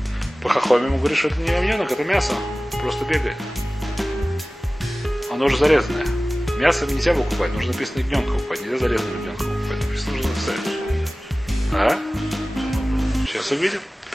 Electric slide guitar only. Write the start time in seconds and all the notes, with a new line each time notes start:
1.48 G#4
2.14 G#4
2.73 G#4
3.99 G4
5.05 G#4
5.90 F4
6.48 G#4
8.14 G#4
8.82 G#4
9.41 G#4
10.65 G4
11.72 D#4
12.56 C4
13.14 C4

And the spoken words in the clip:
По Хахоме ему говорит, что это не ягненок, это мясо, просто бегает. Оно уже зарезанное. Мясо нельзя выкупать, нужно написано ягненка выкупать, нельзя зарезанным ягненка выкупать. Написано нужно сыр. А? Сейчас увидим.